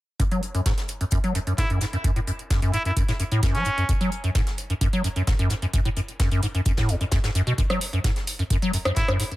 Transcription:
0.20 acid bass F#2, kick, closed hi-hat
0.31 acid bass F#3, closed hi-hat
0.43 closed hi-hat
0.55 acid bass F#2, closed hi-hat
0.66 acid bass G#2, kick, snare, closed hi-hat
0.78 snare, closed hi-hat
0.88 closed hi-hat
1.01 acid bass F#2, closed hi-hat
1.11 acid bass F#2, kick, closed hi-hat
1.24 acid bass F#3, closed hi-hat
1.35 acid bass F#2, closed hi-hat
1.47 acid bass F#2, closed hi-hat
1.58 acid bass G#2, muted trumpet E4, kick, snare, closed hi-hat
1.70 acid bass F#2, closed hi-hat
1.81 acid bass G#2, snare, closed hi-hat
1.93 acid bass F#2, closed hi-hat
2.04 acid bass F#2, kick, closed hi-hat
2.16 acid bass A2, closed hi-hat
2.27 acid bass F#2, closed hi-hat
2.39 closed hi-hat
2.50 acid bass F#2, kick, snare, closed hi-hat
2.62 acid bass F#2, closed hi-hat
2.73 acid bass G#2, muted trumpet E4, closed hi-hat
2.85 acid bass F#2, muted trumpet E4, closed hi-hat
2.97 acid bass F#2, kick, closed hi-hat
3.08 acid bass A2, snare, closed hi-hat
3.19 acid bass F#2, closed hi-hat
3.32 acid bass A2, closed hi-hat
3.43 acid bass F#2, kick, snare, closed hi-hat
3.55 acid bass F#3, muted trumpet C#4, snare, closed hi-hat
3.65 acid bass G#2, closed hi-hat
3.78 acid bass F#2, closed hi-hat
3.89 acid bass F#2, kick, closed hi-hat
4.01 acid bass F#3, closed hi-hat
4.12 closed hi-hat
4.24 acid bass F#2, closed hi-hat
4.35 acid bass G#2, kick, snare, closed hi-hat
4.47 snare, closed hi-hat
4.58 closed hi-hat
4.70 acid bass F#2, closed hi-hat
4.81 acid bass F#2, kick, closed hi-hat
4.93 acid bass F#3, closed hi-hat
5.04 acid bass F#2, closed hi-hat
5.16 acid bass F#2, closed hi-hat
5.27 acid bass G#2, kick, snare, closed hi-hat
5.39 acid bass F#2, closed hi-hat
5.50 acid bass G#2, snare, closed hi-hat
5.62 acid bass F#2, closed hi-hat
5.73 acid bass F#2, kick, closed hi-hat
5.85 acid bass A2, closed hi-hat
5.97 acid bass F#2, closed hi-hat
6.08 closed hi-hat
6.19 acid bass F#2, kick, snare, closed hi-hat
6.31 acid bass F#2, closed hi-hat
6.42 acid bass G#2, closed hi-hat
6.55 acid bass F#2, closed hi-hat
6.65 acid bass F#2, kick, closed hi-hat
6.77 acid bass A2, kick, snare, closed hi-hat
6.89 acid bass E2, closed hi-hat
7.01 acid bass F#2, closed hi-hat
7.11 acid bass F#2, kick, snare, closed hi-hat
7.24 acid bass G#2, snare, closed hi-hat
7.35 acid bass F#2, closed hi-hat
7.47 acid bass B2, closed hi-hat
7.58 acid bass F#2, kick, closed hi-hat
7.70 acid bass F#3, cross-stick, closed hi-hat
7.81 closed hi-hat, open hi-hat
7.93 acid bass F#2, closed hi-hat
8.04 acid bass G#2, kick, snare, closed hi-hat
8.16 snare, closed hi-hat
8.27 closed hi-hat, open hi-hat
8.39 acid bass F#2, closed hi-hat
8.50 acid bass F#2, kick, closed hi-hat
8.62 acid bass F#3, closed hi-hat
8.73 acid bass F#2, closed hi-hat, open hi-hat
8.85 acid bass F#2, cross-stick, closed hi-hat
8.96 acid bass G#2, muted trumpet E4, kick, snare, closed hi-hat
9.08 acid bass F#2, cross-stick, closed hi-hat
9.20 acid bass G#2, snare, closed hi-hat, open hi-hat
9.31 acid bass F#2, closed hi-hat

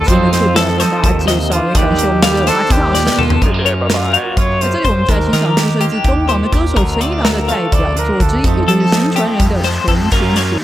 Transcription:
Already playing: clean electric guitar F4
0.07 picked electric bass F2, clean electric guitar F2 F3 C4 F4, trumpet C5, kick, closed hi-hat
0.12 clean electric guitar D#4 A4
0.32 clean electric guitar C4, trumpet C5, snare, closed hi-hat
0.56 clean electric guitar F3 A4, trumpet A4, snare, closed hi-hat
0.80 clean electric guitar D#4 C5, trumpet A4, snare, closed hi-hat
1.03 picked electric bass D#2, clean electric guitar A#2, kick, closed hi-hat
1.28 clean electric guitar C3 D#5, snare, closed hi-hat
1.51 clean electric guitar D3 C5, trumpet F4, closed hi-hat
1.75 picked electric bass D#2, clean electric guitar D#3 D4 D5, trumpet G4, kick, closed hi-hat
1.99 clean electric guitar A#3, closed hi-hat
2.23 clean electric guitar G3 F5, trumpet G4, snare, closed hi-hat
2.47 clean electric guitar D4 C5, trumpet A4, snare, closed hi-hat
2.70 picked electric bass D#2, trumpet G4, kick, closed hi-hat
2.95 clean electric guitar A#2 D5, snare, closed hi-hat
3.07 snare
3.18 picked electric bass D#2, clean electric guitar F4 A4, mid tom
3.30 floor tom
3.41 clean electric guitar F#2 G#3 A#4, picked electric bass F#2, kick, closed hi-hat
3.54 clean electric guitar A#3
3.66 clean electric guitar C#4 C#5, closed hi-hat
3.89 clean electric guitar F4 A#4, snare, closed hi-hat
4.12 clean electric guitar F#3 A#3 F5, trumpet F#4, closed hi-hat
4.37 picked electric bass F#2, clean electric guitar F4 C#5, trumpet C#5, kick, closed hi-hat
4.61 clean electric guitar C#3 C#4, trumpet C5, closed hi-hat
4.85 picked electric bass F#2, clean electric guitar F4 C5, kick, closed hi-hat
5.08 picked electric bass D#2, clean electric guitar D#3 D4, trumpet A#4, kick, closed hi-hat
5.33 picked electric bass D#3, clean electric guitar F4 A#4, snare, closed hi-hat
5.45 clean electric guitar G4
5.57 clean electric guitar G4, snare, closed hi-hat
5.80 clean electric guitar A#3 C4 G4, closed hi-hat
5.92 clean electric guitar D4
6.04 picked electric bass D#2, clean electric guitar G4, kick, closed hi-hat
6.27 clean electric guitar A#2 G4 C5, closed hi-hat
6.52 picked electric bass D#2, clean electric guitar G4 A#4, kick, closed hi-hat
6.76 picked electric bass D2, clean electric guitar D3 A3 A#4, kick, closed hi-hat
7.00 clean electric guitar C4 D5, closed hi-hat
7.12 clean electric guitar D4
7.24 clean electric guitar A4 A#4, snare, closed hi-hat
7.47 clean electric guitar F3 A3 F5, trumpet A4, closed hi-hat
7.72 picked electric bass D2, clean electric guitar A4 D5, trumpet D5, kick, closed hi-hat
7.96 clean electric guitar D3 D4, trumpet A#4, closed hi-hat
8.20 picked electric bass D2, clean electric guitar D4, trumpet A4, kick, closed hi-hat
8.43 clean electric guitar F2 F3 A3 D#4, picked electric bass F2, trumpet A4, kick, closed hi-hat
8.67 picked electric bass F3, clean electric guitar C4 A4, closed hi-hat
8.80 clean electric guitar D#4
8.92 clean electric guitar D#4, snare, closed hi-hat
9.16 clean electric guitar F3 A3 G4, closed hi-hat
9.40 picked electric bass F2, kick, closed hi-hat
9.64 clean electric guitar C5, snare, closed hi-hat
9.87 clean electric guitar F2 A4, picked electric bass F2, kick, closed hi-hat
10.12 clean electric guitar F#2 F#3 A#3 C#4 F4 A#4, picked electric bass F#2, kick, closed hi-hat
10.36 clean electric guitar C#4 C#5, snare, closed hi-hat

